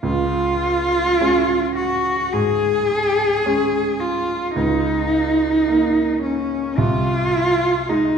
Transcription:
0.03 1.16 C#2 medium
0.03 1.73 F4 medium
1.21 2.30 G#3 soft
1.21 2.30 C#4 soft
1.75 2.34 F#4 medium
2.33 4.11 G#2 soft
2.33 4.02 G#4 medium
3.45 4.52 G#3 soft
3.45 4.52 C#4 soft
4.00 4.54 F4 medium
4.55 5.64 C#2 medium
4.55 6.18 D#4 medium
5.68 6.73 A#3 soft
5.68 6.73 D#4 soft
6.22 6.79 C#4 medium
6.77 7.84 C2 medium
6.77 7.91 F4 medium
7.89 8.17 G#3 soft
7.89 8.17 D#4 medium

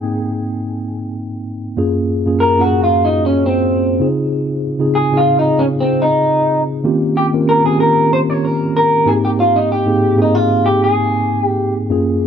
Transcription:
0.00 1.80 G#2 medium
0.00 1.77 A#3 medium
0.00 1.80 C4 medium
0.00 1.80 D#4 medium
0.00 1.11 G#4 medium
0.00 1.80 G5 medium
1.77 2.16 F#2 medium
1.77 2.16 A#3 medium
1.77 2.17 C#4 medium
1.77 2.17 F4 medium
1.77 2.17 G#4 medium
2.26 2.51 F#2 medium
2.26 2.51 A#3 medium
2.26 2.52 C#4 medium
2.26 2.52 F4 medium
2.26 2.52 G#4 medium
2.40 2.60 A#4 medium
2.57 3.59 F#2 medium
2.57 3.59 A#3 medium
2.57 3.60 C#4 medium
2.57 3.60 F4 medium
2.57 2.65 F#4 medium
2.57 2.83 F#4 medium
2.66 3.63 G#4 medium
2.84 3.05 F4 medium
3.05 3.26 D#4 medium
3.26 3.46 C#4 medium
3.46 4.06 C4 medium
4.00 4.63 C#3 medium
4.00 4.63 C4 medium
4.00 4.64 D#4 medium
4.00 4.64 F4 medium
4.00 4.64 G#4 medium
4.79 5.04 C#3 medium
4.79 5.05 C4 medium
4.79 5.05 D#4 medium
4.79 5.05 F4 medium
4.79 5.06 G#4 medium
4.95 5.17 G#4 medium
5.12 6.13 C#3 medium
5.12 6.14 C4 medium
5.12 6.14 D#4 medium
5.12 6.14 F4 medium
5.12 6.14 G#4 medium
5.17 5.38 F4 medium
5.39 5.60 D#4 medium
5.59 5.65 C#4 medium
5.80 6.02 C4 medium
6.02 6.60 D#4 medium
6.84 7.23 D#3 medium
6.84 7.23 A#3 medium
6.84 7.23 C4 medium
6.84 7.23 C#4 medium
6.84 7.24 F4 medium
6.84 7.24 G4 medium
7.17 7.25 G4 medium
7.33 7.58 D#3 medium
7.33 7.58 A#3 medium
7.33 7.58 C4 medium
7.33 7.59 C#4 medium
7.33 7.59 F4 medium
7.33 7.59 A#4 medium
7.49 7.65 A#4 medium
7.64 8.66 D#3 medium
7.64 8.66 A#3 medium
7.64 8.66 C4 medium
7.64 8.67 C#4 medium
7.64 8.67 F4 medium
7.64 8.67 G4 medium
7.64 7.80 G#4 medium
7.80 8.12 A#4 medium
8.13 8.18 C5 loud
8.30 8.44 C#5 medium
8.44 8.75 A#4 medium
8.77 9.08 A#4 loud
9.06 9.69 G#2 medium
9.06 9.69 A#3 medium
9.06 9.70 C4 medium
9.06 9.70 D#4 medium
9.06 9.70 G4 medium
9.06 9.13 G#4 medium
9.25 9.30 G4 medium
9.40 9.56 F4 medium
9.56 9.69 D#4 medium
9.72 10.21 G4 medium
9.86 10.11 G#2 medium
9.86 10.11 A#3 medium
9.86 10.11 C4 medium
9.86 10.11 D#4 medium
9.86 10.12 G#4 medium
10.17 11.18 G#2 medium
10.17 11.19 A#3 medium
10.17 11.19 C4 medium
10.17 11.19 D#4 medium
10.17 11.19 G#4 medium
10.22 10.35 D#4 medium
10.35 10.65 F4 medium
10.66 10.81 G4 medium
10.84 11.44 G#4 medium
11.44 11.73 G4 medium
11.90 12.27 F#2 medium
11.90 12.27 A#3 medium
11.90 12.27 C#4 medium
11.90 12.27 F4 medium
11.90 12.27 G#4 medium

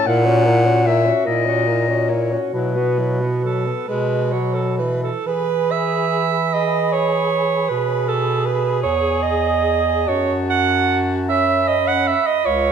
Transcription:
0.07 1.12 A#2 loud
0.07 0.27 A#3 medium
0.07 0.27 E4 medium
0.07 0.88 F#5 loud
0.25 0.47 C#4 medium
0.25 0.48 F#4 medium
0.46 0.67 A#3 medium
0.46 0.68 E4 medium
0.66 0.85 C#4 medium
0.66 0.86 F#4 medium
0.85 1.07 A#3 medium
0.85 1.09 E4 medium
0.85 1.26 E5 loud
1.05 1.27 C#4 medium
1.05 1.29 F#4 medium
1.25 2.37 A#2 medium
1.25 1.47 A#3 medium
1.25 1.50 E4 medium
1.25 2.10 D#5 loud
1.46 1.65 C#4 medium
1.46 1.68 F#4 medium
1.66 1.89 A#3 medium
1.70 1.91 E4 medium
1.88 2.11 C#4 medium
1.88 2.11 F#4 medium
2.09 2.33 A#3 medium
2.09 2.33 E4 medium
2.09 2.40 C#5 medium
2.32 2.53 C#4 medium
2.32 2.53 F#4 medium
2.53 3.72 B2 medium
2.53 2.77 F#3 medium
2.53 2.78 E4 medium
2.53 3.85 B4 loud
2.76 3.00 B3 medium
2.76 3.00 F#4 medium
2.98 3.23 F#3 medium
2.98 3.23 E4 medium
3.21 3.43 B3 medium
3.21 3.44 F#4 soft
3.44 3.68 F#3 medium
3.44 3.89 A4 medium
3.66 3.88 B3 medium
3.88 5.10 B2 medium
3.88 4.34 G#3 medium
3.88 4.33 B4 medium
4.32 4.81 F#3 medium
4.32 4.56 C#5 medium
4.54 4.78 A4 medium
4.78 5.13 E3 medium
4.78 5.02 B4 medium
5.03 5.28 A4 medium
5.26 7.66 E3 medium
5.26 6.50 G#4 medium
5.26 5.73 B4 loud
5.26 8.79 B5 medium
5.71 6.55 E5 loud
6.54 7.68 G#4 medium
6.54 6.94 D#5 loud
6.92 7.71 C#5 loud
7.69 8.86 B2 medium
7.69 10.09 G#4 medium
7.69 8.10 B4 medium
8.08 8.47 A4 medium
8.46 8.82 B4 medium
8.83 10.07 E2 medium
8.83 9.24 C#5 loud
8.83 10.08 G#5 medium
9.22 10.10 D#5 loud
10.06 12.15 F#2 medium
10.06 11.31 F#4 medium
10.06 10.37 C#5 medium
10.06 11.30 A5 medium
10.50 11.00 F#5 loud
11.29 12.18 C#4 medium
11.29 11.70 E5 loud
11.29 12.72 B5 medium
11.68 11.89 D#5 loud
11.88 12.09 F#5 loud
12.07 12.28 E5 loud
12.27 12.47 D#5 loud
12.45 12.72 C#2 medium
12.45 12.72 F4 medium
12.45 12.72 C#5 loud

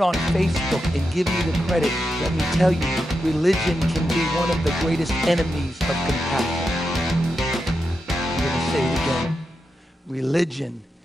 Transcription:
0.14 0.27 E1 loud
0.14 0.27 E2 loud
0.14 kick loud
0.14 crash medium
0.28 0.55 E1 medium
0.28 0.51 E2 medium
0.28 kick medium
0.42 crash medium
0.56 0.70 C2 medium
0.56 0.70 C3 loud
0.56 kick loud
0.70 muted distorted electric guitar stroke medium
0.70 muted picked electric bass stroke soft
0.70 snare loud
0.70 crash medium
0.85 1.11 E1 medium
0.85 1.07 E2 medium
0.85 kick medium
0.99 crash medium
1.27 1.40 A1 medium
1.27 1.40 A2 loud
1.27 kick loud
1.27 crash medium
1.41 1.54 E1 medium
1.41 1.54 E2 medium
1.41 kick medium
1.55 1.68 E1 medium
1.55 1.68 E2 medium
1.55 kick medium
1.55 crash medium
1.69 1.82 E1 medium
1.69 1.84 E2 medium
1.69 kick medium
1.83 2.23 B1 medium
1.83 2.25 B2 loud
1.83 snare loud
1.83 crash medium
2.11 crash medium
2.26 2.39 E1 medium
2.26 2.39 E2 medium
2.26 kick medium
2.40 2.53 E1 loud
2.40 2.53 E2 loud
2.40 kick medium
2.40 crash medium
2.54 2.80 E1 medium
2.54 2.77 E2 medium
2.54 kick medium
2.68 crash medium
2.82 2.96 C2 loud
2.82 2.96 C3 loud
2.82 kick loud
2.96 muted picked electric bass stroke soft
2.96 muted distorted electric guitar stroke medium
2.96 snare loud
2.96 crash medium
3.11 3.37 E1 medium
3.11 3.34 E2 medium
3.11 kick loud
3.25 crash medium
3.53 3.67 A1 medium
3.53 3.67 A2 loud
3.53 kick loud
3.53 crash medium
3.67 3.81 E1 medium
3.67 3.81 E2 medium
3.67 kick medium
3.81 3.95 E1 medium
3.81 3.96 E2 medium
3.81 kick medium
3.81 crash medium
3.96 4.09 E1 medium
3.96 4.11 E2 medium
3.96 kick medium
4.09 4.50 B1 medium
4.09 4.53 B2 loud
4.09 snare loud
4.09 crash medium
4.38 crash medium
4.53 4.66 E1 medium
4.53 4.66 E2 medium
4.53 kick loud
4.66 4.80 E1 loud
4.66 4.81 E2 loud
4.66 kick medium
4.66 crash medium
4.81 5.08 E1 medium
4.81 5.05 E2 medium
4.81 kick medium
4.95 crash medium
5.09 5.23 C2 loud
5.09 5.24 C3 loud
5.09 kick loud
5.23 muted picked electric bass stroke soft
5.23 muted distorted electric guitar stroke medium
5.23 snare loud
5.23 crash medium
5.38 5.65 E1 medium
5.38 5.62 E2 medium
5.38 kick medium
5.52 crash medium
5.81 6.08 F1 medium
5.81 6.09 F2 loud
5.81 kick loud
5.81 crash medium
6.09 6.63 E1 loud
6.09 6.67 E2 loud
6.09 kick loud
6.09 crash medium
6.38 snare loud
6.38 crash medium
6.67 6.94 F1 loud
6.67 6.95 F2 loud
6.67 kick loud
6.67 crash medium
6.95 7.09 E1 loud
6.95 7.09 E2 loud
6.95 kick loud
6.95 crash medium
7.10 7.37 E1 medium
7.10 7.33 E2 medium
7.10 kick medium
7.24 crash medium
7.38 7.52 C2 loud
7.38 7.52 C3 loud
7.38 kick loud
7.53 muted picked electric bass stroke soft
7.53 muted distorted electric guitar stroke medium
7.53 snare loud
7.53 crash medium
7.67 7.94 E1 medium
7.67 7.91 E2 medium
7.67 kick medium
7.82 crash medium
8.09 8.37 F1 medium
8.09 8.38 F2 loud
8.09 kick loud
8.09 crash medium
8.39 8.92 E1 loud
8.39 8.95 E2 loud
8.39 kick loud
8.39 crash medium
8.68 snare medium
8.82 high tom medium
8.96 9.23 E1 medium
8.96 9.19 E2 medium
8.96 9.20 B2 loud
8.96 9.20 E3 loud
8.96 kick loud
8.96 crash medium

